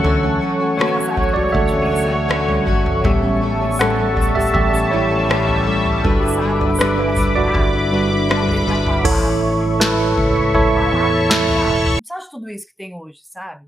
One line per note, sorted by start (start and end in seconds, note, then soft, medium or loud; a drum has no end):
0.00 0.38 D2 medium
0.00 0.23 D3 medium
0.00 0.76 E3 soft
0.00 0.77 F#3 soft
0.00 0.06 C#4 medium
0.00 3.01 A4 medium
0.00 0.81 A4 medium
0.00 3.01 C#5 medium
0.00 3.01 F#5 medium
0.00 6.01 C#6 medium
0.04 0.23 F#3 medium
0.04 0.24 A3 medium
0.04 0.23 C#4 medium
0.04 0.76 C#4 soft
0.04 0.22 F#4 medium
0.04 floor tom medium
0.23 0.41 A3 soft
0.23 0.41 C#4 soft
0.23 0.42 F#4 medium
0.41 0.60 F#3 medium
0.41 0.61 A3 medium
0.41 0.60 C#4 medium
0.41 0.59 F#4 medium
0.60 0.78 A3 soft
0.60 0.79 C#4 soft
0.60 0.79 F#4 soft
0.78 0.98 D3 medium
0.78 0.98 F#3 medium
0.78 0.98 A3 medium
0.78 0.97 C#4 medium
0.78 0.96 F#4 medium
0.78 1.33 F#4 medium
0.78 1.31 C#5 medium
0.78 cross-stick medium
0.97 1.16 A3 soft
0.97 1.16 C#4 soft
0.97 1.17 F#4 soft
1.16 1.73 F#3 soft
1.16 1.73 A3 medium
1.16 1.72 C#4 medium
1.16 1.71 F#4 medium
1.16 kick medium
1.16 floor tom soft
1.34 1.43 D5 medium
1.34 floor tom medium
1.38 1.46 F#4 medium
1.52 2.63 D2 medium
1.52 2.64 A4 medium
1.52 2.62 E5 medium
1.52 kick medium
1.52 floor tom soft
1.72 1.90 A3 soft
1.72 1.91 C#4 soft
1.72 1.92 F#4 soft
1.90 2.10 F#3 medium
1.90 2.11 A3 soft
1.90 2.10 C#4 medium
1.90 2.08 F#4 medium
2.10 2.28 A3 soft
2.10 2.28 C#4 soft
2.10 2.29 F#4 medium
2.28 2.66 D3 medium
2.28 2.65 F#3 medium
2.28 2.65 A3 medium
2.28 2.66 C#4 medium
2.28 2.67 F#4 medium
2.28 cross-stick medium
2.49 floor tom medium
2.66 3.05 G1 medium
2.66 3.04 F#3 medium
2.66 3.03 A3 medium
2.66 3.04 C#4 medium
2.66 3.05 F#4 medium
2.66 kick medium
2.86 floor tom medium
3.04 4.51 A1 medium
3.04 3.23 A2 medium
3.04 3.23 E3 medium
3.04 9.00 G3 medium
3.04 3.23 G3 medium
3.04 3.55 G3 soft
3.04 3.23 A3 medium
3.04 3.55 B3 soft
3.04 3.22 C#4 medium
3.04 3.55 C#4 medium
3.04 3.76 G4 medium
3.04 3.21 A4 medium
3.04 9.01 E5 medium
3.04 3.82 E5 medium
3.04 6.01 A5 medium
3.04 kick medium
3.04 floor tom medium
3.22 3.40 G3 soft
3.22 3.41 A3 soft
3.22 3.42 C#4 soft
3.22 3.42 A4 medium
3.41 3.60 G3 medium
3.41 3.60 A3 medium
3.41 3.60 C#4 medium
3.41 3.59 A4 medium
3.60 3.79 G3 soft
3.60 3.79 A3 soft
3.60 3.79 C#4 soft
3.60 3.79 A4 soft
3.79 3.98 A2 medium
3.79 3.98 E3 medium
3.79 3.99 G3 medium
3.79 3.98 A3 medium
3.79 3.97 C#4 medium
3.79 4.33 A4 medium
3.79 3.97 A4 medium
3.79 4.37 F#5 medium
3.79 cross-stick loud
3.98 4.15 G3 soft
3.98 4.16 A3 soft
3.98 4.17 C#4 soft
3.98 4.17 A4 soft
4.16 4.73 G3 medium
4.16 4.73 A3 medium
4.16 4.72 C#4 medium
4.16 4.72 A4 medium
4.16 kick medium
4.16 floor tom medium
4.35 4.45 G4 medium
4.35 4.44 E5 medium
4.35 floor tom medium
4.54 6.01 A1 medium
4.54 4.90 G4 medium
4.54 4.93 E5 medium
4.54 kick medium
4.54 floor tom medium
4.73 4.90 G3 soft
4.73 4.91 A3 soft
4.73 4.92 C#4 soft
4.73 4.92 A4 soft
4.91 5.11 G3 medium
4.91 5.11 A3 medium
4.91 5.10 C#4 medium
4.91 5.64 E4 medium
4.91 5.09 A4 medium
4.91 5.63 C#5 medium
5.10 5.28 G3 soft
5.10 5.29 A3 soft
5.10 5.29 C#4 soft
5.10 5.29 A4 soft
5.29 5.67 A2 medium
5.29 5.67 E3 medium
5.29 5.65 G3 medium
5.29 5.66 A3 medium
5.29 5.67 C#4 medium
5.29 5.68 A4 medium
5.29 cross-stick loud
5.49 floor tom medium
5.66 6.02 G3 medium
5.66 6.04 A3 medium
5.66 6.05 C#4 medium
5.66 6.05 A4 medium
5.86 floor tom medium
6.03 7.51 G1 medium
6.03 6.23 G3 medium
6.03 6.54 G3 soft
6.03 6.23 D4 medium
6.03 6.76 D4 medium
6.03 6.23 E4 medium
6.03 6.55 F#4 medium
6.03 6.82 A4 medium
6.03 6.21 B4 medium
6.03 9.01 B5 medium
6.03 9.01 D6 medium
6.03 kick loud
6.03 floor tom medium
6.23 6.41 D4 soft
6.23 6.42 E4 medium
6.23 6.42 B4 medium
6.41 6.61 G3 medium
6.41 6.61 D4 medium
6.41 6.60 E4 medium
6.41 6.59 B4 medium
6.60 6.79 D4 soft
6.60 6.79 E4 soft
6.60 6.79 B4 soft
6.60 floor tom medium
6.79 6.98 G3 medium
6.79 6.99 D4 medium
6.79 7.32 D4 medium
6.79 6.98 E4 medium
6.79 7.37 B4 medium
6.79 6.96 B4 medium
6.79 cross-stick loud
6.97 7.16 D4 soft
6.97 7.17 E4 soft
6.97 7.17 B4 soft
7.16 7.73 G3 medium
7.16 7.74 D4 medium
7.16 7.73 E4 medium
7.16 7.72 B4 soft
7.16 kick medium
7.16 floor tom medium
7.35 7.92 F#4 medium
7.35 8.63 D5 loud
7.35 floor tom medium
7.54 8.63 G1 loud
7.54 kick medium
7.54 floor tom medium
7.73 7.91 D4 soft
7.73 7.92 E4 soft
7.73 7.92 B4 medium
7.91 8.10 G3 medium
7.91 8.26 G3 soft
7.91 8.11 D4 medium
7.91 8.26 D4 soft
7.91 8.10 E4 medium
7.91 8.26 F#4 soft
7.91 8.09 B4 medium
8.10 8.28 D4 soft
8.10 8.29 E4 medium
8.10 8.29 B4 medium
8.29 8.65 G3 medium
8.29 8.66 D4 medium
8.29 8.67 E4 medium
8.29 8.67 B4 medium
8.29 cross-stick medium
8.49 floor tom medium
8.66 9.02 G1 medium
8.66 9.04 G3 medium
8.66 9.05 D4 medium
8.66 9.05 E4 medium
8.66 9.05 B4 medium
8.87 floor tom medium
9.04 10.13 A1 medium
9.04 10.13 A2 medium
9.04 9.76 E4 medium
9.04 11.99 A4 medium
9.04 9.76 A4 medium
9.04 11.99 C#5 medium
9.04 9.76 C#5 medium
9.04 11.99 E5 medium
9.04 11.99 C#6 loud
9.04 kick loud
9.04 floor tom medium
9.04 crash medium
9.80 10.51 E4 medium
9.80 10.51 A4 medium
9.80 10.51 B4 loud
9.80 snare loud
10.17 10.88 C#2 medium
10.17 kick medium
10.17 floor tom medium
10.36 floor tom medium
10.55 11.26 E4 medium
10.55 11.26 A4 medium
10.55 11.26 C#5 medium
10.55 kick medium
10.55 floor tom medium
10.93 11.64 E2 medium
11.30 11.99 E4 medium
11.30 11.99 A4 medium
11.30 11.99 E5 medium
11.30 snare loud
11.49 floor tom medium
11.68 11.99 E1 medium
11.86 floor tom medium